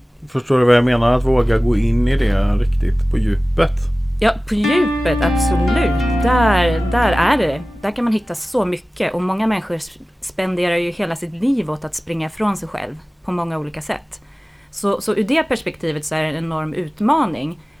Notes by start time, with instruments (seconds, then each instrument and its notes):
0.48 sub bass F1
4.63 sub bass A#1, harp D4
5.22 harp C4
5.67 harp F4
6.00 harp A#3
7.02 harp C4
7.22 harp D4
8.15 harp G5
8.24 harp A4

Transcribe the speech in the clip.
Förstår du vad jag menar? Att våga gå in i det riktigt på djupet. Ja, på djupet, absolut. Där, där är det. Där kan man hitta så mycket. Och många människor spenderar ju hela sitt liv åt att springa ifrån sig själv på många olika sätt. Så, så ur det perspektivet så är det en enorm utmaning.